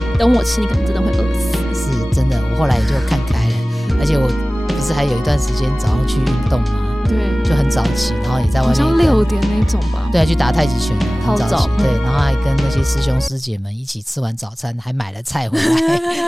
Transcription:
0.00 0.12 A#1 loud
0.00 0.68 F#3 medium
0.00 0.69 A#3 medium
0.00 0.70 C#4 medium
0.00 0.71 D#4 medium
0.00 0.76 A#4 loud
0.00 3.86 A#4 medium
0.00 7.01 D#5 medium
0.00 0.72 F5 medium
0.00 3.86 A#5 medium
0.00 3.86 C#6 medium
0.15 0.71 A#1 loud
0.15 kick loud
0.15 cross-stick medium
0.34 closed hi-hat medium
0.71 1.12 A#1 loud
0.71 3.84 F#3 medium
0.71 3.85 A#3 medium
0.71 3.86 C#4 medium
0.71 1.97 C#5 medium
0.71 1.53 C#5 loud
0.71 kick loud
0.71 closed hi-hat medium
0.76 3.87 D#4 medium
0.76 0.82 E4 medium
0.84 3.91 F4 medium
1.13 2.08 A#1 loud
1.13 closed hi-hat medium
1.53 2.02 A#4 loud
1.53 snare loud
1.53 closed hi-hat medium
1.92 closed hi-hat medium
2.12 2.69 A#1 loud
2.12 kick loud
2.32 3.07 A#4 medium
2.32 closed hi-hat medium
2.71 3.28 A#1 loud
2.71 kick medium
2.71 closed hi-hat medium
3.11 snare loud
3.11 closed hi-hat medium
3.30 3.87 A#2 loud
3.30 kick medium
3.30 cross-stick medium
3.50 open hi-hat medium
3.87 5.24 G#1 loud
3.87 5.82 G#3 medium
3.87 5.83 A#3 medium
3.87 5.83 C4 medium
3.87 7.02 G#4 medium
3.87 4.52 A#4 loud
3.87 7.02 F#5 medium
3.87 7.02 C6 medium
3.87 kick loud
3.87 closed hi-hat medium
3.92 5.84 D#4 medium
3.92 5.85 F#4 medium
4.29 closed hi-hat medium
4.50 5.11 G#4 medium
4.69 5.92 C5 medium
4.69 snare loud
4.69 closed hi-hat medium
5.08 5.48 F#4 medium
5.08 closed hi-hat medium
5.28 5.85 G#1 loud
5.28 kick loud
5.47 6.29 F#4 medium
5.47 closed hi-hat medium
5.86 6.44 G#1 loud
5.86 7.02 G#3 medium
5.86 7.03 A#3 soft
5.86 7.06 C4 soft
5.86 7.06 D#4 soft
5.86 7.07 G#4 medium
5.86 kick medium
5.86 closed hi-hat medium
6.26 7.08 G#4 loud
6.26 snare loud
6.26 closed hi-hat medium
6.46 7.03 G#1 loud
6.46 kick medium
6.46 cross-stick medium
6.66 closed hi-hat medium
7.03 7.43 A#1 loud
7.03 10.16 G#3 medium
7.03 10.17 A#3 medium
7.03 10.17 B3 medium
7.03 7.87 A#4 loud
7.03 8.28 D5 medium
7.03 10.18 D5 medium
7.03 10.18 G#5 medium
7.03 13.28 A#5 medium
7.03 10.18 B5 medium
7.03 kick loud
7.03 closed hi-hat medium
7.08 10.18 D4 medium
7.08 10.19 F4 medium
7.45 8.40 A#1 loud
7.45 closed hi-hat medium
7.84 8.37 B4 loud
7.84 snare loud
7.84 closed hi-hat medium
8.24 closed hi-hat medium
8.44 9.00 A#1 loud
8.44 kick medium
8.63 9.39 G#4 medium
8.63 closed hi-hat medium
9.03 9.60 A#1 loud
9.03 kick medium
9.03 closed hi-hat medium
9.42 snare loud
9.42 closed hi-hat medium
9.62 10.19 A#1 loud
9.62 kick medium
9.62 cross-stick medium
9.82 open hi-hat medium
10.19 11.55 A#1 loud
10.19 13.28 F#3 medium
10.19 13.28 A#3 medium
10.19 13.28 C#4 medium
10.19 10.82 F4 medium
10.19 13.28 C#5 medium
10.19 13.28 D#5 medium
10.19 13.28 C#6 medium
10.19 kick loud
10.19 closed hi-hat medium
10.23 13.28 D#4 medium
10.23 13.28 F5 medium
10.61 closed hi-hat medium
10.81 11.42 F#4 medium
11.00 snare loud
11.00 closed hi-hat medium
11.40 11.81 G#4 medium
11.40 closed hi-hat medium
11.60 12.16 A#1 loud
11.60 kick loud
11.79 12.58 A#4 loud
11.79 13.02 D#5 medium
11.79 closed hi-hat medium
12.04 12.96 G#5 medium
12.18 12.75 A#1 loud
12.18 kick medium
12.18 closed hi-hat medium
12.28 13.28 A#5 medium
12.58 13.19 A#4 loud
12.58 snare loud
12.58 closed hi-hat medium
12.78 13.28 A#1 loud
12.78 kick loud
12.78 cross-stick medium
12.97 13.28 G#5 medium
12.97 closed hi-hat medium
13.18 13.28 C#5 loud

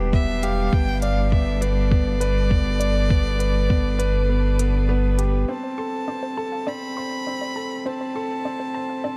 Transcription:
0.00 0.70 E1 medium
0.00 0.73 C3 medium
0.00 5.49 G3 medium
0.00 0.13 B3 medium
0.00 7.14 D4 medium
0.00 1.56 E4 medium
0.00 0.43 G4 loud
0.00 0.75 B4 medium
0.13 0.42 B3 medium
0.13 0.44 E5 loud
0.13 kick loud
0.43 0.60 G4 medium
0.43 0.75 F5 loud
0.43 closed hi-hat medium
0.73 5.45 G1 medium
0.73 1.01 B3 medium
0.73 1.01 G5 loud
0.73 kick loud
1.02 1.31 D5 medium
1.02 1.30 F5 medium
1.02 closed hi-hat medium
1.31 1.60 B3 medium
1.31 1.62 E5 medium
1.31 kick medium
1.41 6.83 A4 medium
1.61 1.79 B4 medium
1.61 4.88 D5 loud
1.61 closed hi-hat medium
1.91 2.20 B3 medium
1.91 kick loud
2.21 2.38 B4 loud
2.21 closed hi-hat medium
2.43 7.39 B4 medium
2.50 2.79 B3 medium
2.50 kick medium
2.80 3.08 D5 medium
2.80 closed hi-hat medium
3.09 3.38 B3 medium
3.09 kick medium
3.39 3.57 B4 medium
3.39 closed hi-hat medium
3.69 3.98 B3 medium
3.69 kick medium
3.99 4.16 B4 loud
3.99 closed hi-hat medium
4.29 4.58 B3 medium
4.59 4.87 B3 medium
4.59 closed hi-hat medium
4.89 5.17 B3 loud
5.19 5.47 G4 medium
5.19 closed hi-hat medium
5.48 9.17 D3 medium
5.48 5.77 C4 medium
5.48 5.57 C5 medium
5.48 6.70 A5 medium
5.63 5.76 C5 medium
5.78 5.95 A4 medium
5.78 5.83 C6 medium
6.06 9.17 A3 medium
6.06 6.36 C4 medium
6.06 6.16 D5 medium
6.13 9.17 F4 medium
6.23 6.31 C5 medium
6.28 9.17 E4 medium
6.37 6.54 A4 medium
6.37 6.50 A5 medium
6.52 6.60 F5 medium
6.67 6.95 C4 medium
6.67 6.75 D5 loud
6.67 7.88 B5 medium
6.97 7.25 C5 medium
6.97 7.02 C6 medium
7.11 7.16 A5 medium
7.27 7.55 C4 medium
7.27 7.35 D5 medium
7.41 7.46 D5 medium
7.56 7.73 A4 medium
7.56 7.68 A5 medium
7.71 7.76 A5 medium
7.86 8.14 C4 medium
7.86 7.94 C5 medium
7.86 9.17 A5 medium
8.01 8.13 C5 medium
8.15 8.32 A4 medium
8.15 8.21 C6 loud
8.45 8.74 C4 medium
8.45 8.53 D5 medium
8.60 8.68 C5 medium
8.75 9.03 C5 medium
8.75 8.87 A5 medium
8.89 8.98 F5 medium
9.04 9.17 C4 medium
9.04 9.13 D5 medium

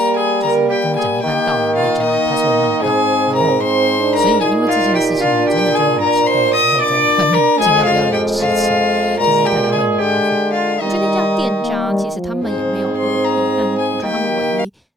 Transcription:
0.00 1.19 G3 medium
0.00 0.39 A#3 medium
0.00 0.18 A#4 medium
0.00 0.15 A#5 medium
0.16 0.42 G#4 medium
0.16 0.42 G#5 medium
0.43 1.21 A#3 medium
0.43 0.69 A#4 medium
0.43 0.51 A#5 medium
0.70 0.78 G4 medium
0.70 0.95 G5 medium
0.96 1.05 G#4 medium
0.96 1.22 G#5 medium
1.22 2.84 D#3 medium
1.22 2.02 A#3 medium
1.22 1.75 G4 medium
1.22 1.75 G5 medium
1.76 2.03 F4 medium
1.76 2.02 F5 medium
2.02 2.81 A#3 medium
2.02 2.84 D#4 medium
2.02 2.81 D#5 medium
2.82 4.41 G#2 medium
2.82 3.60 C4 medium
2.82 3.35 G#4 medium
2.82 3.34 G#5 loud
3.35 3.61 A#4 medium
3.35 3.61 A#5 medium
3.62 4.03 C4 medium
3.62 4.17 C5 medium
3.62 4.14 C6 loud
4.01 4.40 D4 medium
4.15 4.41 A#4 medium
4.15 4.40 A#5 loud
4.41 7.28 A#2 medium
4.41 5.19 D#4 medium
4.41 4.70 G#4 medium
4.41 4.49 G#5 medium
4.68 4.96 F4 medium
4.68 4.94 F5 medium
4.94 5.22 G4 medium
4.94 5.03 G5 medium
5.20 5.98 D4 medium
5.20 5.49 F4 medium
5.20 5.47 F5 medium
5.47 5.73 G4 medium
5.47 5.76 G5 loud
5.73 5.99 G#4 medium
5.73 6.00 G#5 loud
5.99 6.51 D4 medium
5.99 6.26 A#4 medium
5.99 6.28 A#5 medium
6.26 6.55 C5 medium
6.26 6.53 C6 loud
6.53 6.81 D#5 medium
6.53 6.79 D#6 loud
6.79 7.61 D4 medium
6.79 7.34 D5 loud
6.79 7.35 D6 loud
7.33 7.59 A#4 medium
7.33 7.59 A#5 loud
7.59 9.16 F2 medium
7.59 8.38 G#3 medium
7.59 7.88 G#4 medium
7.59 7.84 G#5 loud
7.85 8.12 F4 medium
7.85 8.12 F5 medium
8.13 8.21 G4 medium
8.13 8.21 G5 medium
8.39 9.18 G#3 medium
8.39 9.18 F4 medium
8.39 9.18 F5 loud
9.19 10.02 A#2 medium
9.19 10.76 G#3 medium
9.19 9.47 A#4 medium
9.19 9.48 A#5 loud
9.45 9.72 G4 medium
9.45 9.72 G5 medium
9.72 10.01 G#4 medium
9.72 9.80 G#5 medium
9.99 10.81 D3 medium
9.99 10.53 G4 medium
9.99 10.52 G5 medium
10.53 10.80 F4 medium
10.53 10.81 F5 medium
10.80 12.13 D#3 medium
10.80 11.55 G3 medium
10.80 11.60 D#4 medium
10.80 11.61 D#5 medium
11.62 11.87 A#3 medium
11.89 12.01 G3 medium
12.15 12.42 F3 medium
12.42 14.00 G#2 medium
12.42 14.00 C4 medium
12.42 14.05 G#4 medium
12.42 12.93 C5 medium
12.97 13.26 C6 medium
13.24 13.77 A#5 medium
13.78 14.03 G#5 medium
14.03 14.65 D#3 medium
14.03 14.65 A#3 medium
14.03 14.65 G4 medium
14.03 14.56 G5 medium
14.59 14.65 F5 medium

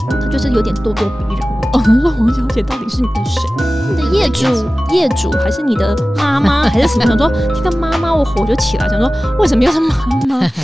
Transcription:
0.08 0.34 G#1 loud
0.08 3.53 C3 medium
0.08 3.54 G#3 medium
0.08 0.51 F#6 loud
0.08 closed hi-hat medium
0.13 3.56 D#4 medium
0.32 0.43 D#2 loud
0.43 0.99 G#1 loud
0.54 0.95 E6 medium
0.76 closed hi-hat medium
0.97 1.10 G#2 loud
0.97 1.28 D#6 medium
0.97 clap loud
0.97 closed hi-hat medium
1.08 1.19 G#1 loud
1.19 1.61 G#1 loud
1.30 1.40 C#6 medium
1.41 1.61 G#5 medium
1.41 closed hi-hat medium
1.63 1.84 G#1 loud
1.63 1.83 A5 medium
1.63 cross-stick medium
1.63 closed hi-hat medium
1.73 closed hi-hat medium
1.84 2.19 G#1 loud
1.84 2.25 F#6 loud
1.84 closed hi-hat medium
2.17 2.27 C2 loud
2.28 2.49 G#1 loud
2.28 2.69 E6 medium
2.50 2.71 G#1 loud
2.50 cross-stick loud
2.50 closed hi-hat medium
2.71 3.02 D#6 medium
2.71 clap loud
2.71 closed hi-hat medium
2.93 3.16 G#1 loud
3.04 3.14 C#6 medium
3.15 3.25 C3 loud
3.15 3.35 G#5 medium
3.15 closed hi-hat medium
3.26 3.49 D#2 loud
3.26 closed hi-hat medium
3.37 3.57 C6 medium
3.37 cross-stick loud
3.37 open hi-hat medium
3.47 3.58 C3 medium
3.47 closed hi-hat medium
3.56 3.82 C#2 loud
3.56 7.01 C#3 medium
3.56 7.02 B3 medium
3.56 3.99 F#6 loud
3.56 closed hi-hat medium
3.56 crash loud
3.61 7.04 E4 medium
3.80 3.90 C#3 loud
3.80 4.42 B4 medium
3.91 4.36 C#2 loud
4.02 4.43 E6 medium
4.24 closed hi-hat medium
4.34 4.52 C#3 loud
4.45 4.76 D#6 medium
4.45 clap loud
4.45 closed hi-hat medium
4.51 4.66 C#2 loud
4.67 4.88 C#2 loud
4.78 4.88 C#6 medium
4.89 5.09 G#5 medium
4.89 closed hi-hat medium
5.10 5.31 C#2 loud
5.10 5.31 A5 medium
5.10 cross-stick medium
5.10 closed hi-hat medium
5.21 closed hi-hat medium
5.32 5.53 C#2 loud
5.32 5.73 C#5 loud
5.32 5.73 F#6 loud
5.32 closed hi-hat medium
5.76 5.97 C#2 loud
5.76 6.17 B4 medium
5.76 6.17 E6 medium
5.97 6.32 G#2 loud
5.97 closed hi-hat medium
6.19 6.50 D#6 medium
6.19 clap loud
6.19 closed hi-hat medium
6.30 6.40 C#3 loud
6.41 6.72 C#2 loud
6.52 6.62 C#6 medium
6.62 6.83 C#5 medium
6.62 6.83 G#5 medium
6.62 closed hi-hat medium
6.74 6.97 C#2 loud
6.74 closed hi-hat medium
6.84 7.05 B4 medium
6.84 7.04 B5 medium
6.84 cross-stick medium
6.84 open hi-hat medium
6.95 7.06 C#3 loud
6.95 closed hi-hat medium
7.04 7.29 G#1 loud
7.04 10.25 C3 medium
7.04 10.25 G#3 medium
7.04 7.47 F#6 loud
7.04 closed hi-hat medium
7.09 10.25 D#4 medium
7.28 7.38 D#2 loud
7.28 7.89 C5 medium
7.39 7.95 G#1 loud
7.50 7.91 E6 medium
7.71 closed hi-hat medium
7.93 8.05 G#2 loud
7.93 8.24 D#6 medium
7.93 clap loud
7.93 closed hi-hat medium
8.04 8.14 G#1 loud
8.15 8.57 G#1 loud
8.26 8.36 C#6 medium
8.37 8.57 G#5 medium
8.37 closed hi-hat medium
8.58 8.79 G#1 loud
8.58 8.78 A5 medium
8.58 cross-stick loud
8.58 closed hi-hat medium
8.69 closed hi-hat medium
8.80 9.14 G#1 loud
8.80 9.21 D#5 loud
8.80 9.21 F#6 loud
8.80 closed hi-hat medium
9.13 9.23 C2 loud
9.23 9.44 G#1 loud
9.23 9.64 C5 medium
9.23 9.65 E6 medium
9.45 9.66 G#1 loud
9.45 cross-stick loud
9.45 closed hi-hat medium
9.67 9.98 D#6 medium
9.67 clap loud
9.67 closed hi-hat medium
9.89 10.12 G#1 loud
10.00 10.10 C#6 medium
10.11 10.21 C3 loud
10.11 10.25 G#5 medium
10.11 closed hi-hat medium
10.21 10.25 D#2 loud
10.21 closed hi-hat medium

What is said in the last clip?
他就是有点咄咄逼人。我说王小姐到底是你的谁？是你的业主、业主还是你的妈妈 还是什么？想说听到妈妈我火就起来，想说为什么又是妈妈？